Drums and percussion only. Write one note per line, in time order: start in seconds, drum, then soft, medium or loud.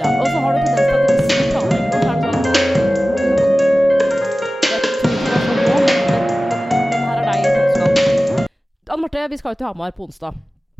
0.04 closed hi-hat medium
0.25 closed hi-hat medium
0.66 closed hi-hat medium
0.77 closed hi-hat medium
1.08 closed hi-hat medium
1.19 kick loud
1.29 snare loud
1.29 clap medium
1.29 closed hi-hat medium
1.36 kick loud
1.36 closed hi-hat medium
1.43 closed hi-hat soft
1.51 closed hi-hat medium
1.60 closed hi-hat medium
1.71 kick loud
1.71 closed hi-hat medium
1.92 closed hi-hat medium
2.02 kick medium
2.33 closed hi-hat medium
2.44 closed hi-hat medium
2.54 snare loud
2.54 clap medium
2.75 kick loud
2.75 closed hi-hat medium
2.96 closed hi-hat medium
3.18 closed hi-hat medium
3.38 closed hi-hat medium
3.59 closed hi-hat medium
4.00 cross-stick medium
4.00 closed hi-hat medium
4.11 closed hi-hat medium
4.18 closed hi-hat medium
4.25 closed hi-hat medium
4.32 closed hi-hat medium
4.39 closed hi-hat medium
4.45 closed hi-hat medium
4.62 snare loud
4.62 clap medium
4.62 closed hi-hat medium
4.84 cross-stick loud
4.84 snare medium
4.84 closed hi-hat medium
4.94 closed hi-hat medium
5.04 kick loud
5.04 closed hi-hat medium
5.26 closed hi-hat medium
5.36 kick medium
5.66 closed hi-hat medium
5.77 closed hi-hat medium
5.88 snare loud
5.88 clap medium
6.08 kick medium
6.08 closed hi-hat medium
6.29 closed hi-hat medium
6.51 closed hi-hat medium
6.71 closed hi-hat medium
6.92 closed hi-hat medium
7.33 closed hi-hat medium
7.44 closed hi-hat medium
7.75 closed hi-hat medium
7.86 kick loud
7.96 snare loud
7.96 clap medium
7.96 closed hi-hat medium
8.03 kick loud
8.03 closed hi-hat medium
8.10 closed hi-hat soft
8.18 closed hi-hat medium
8.27 closed hi-hat medium
8.38 kick loud
8.38 closed hi-hat medium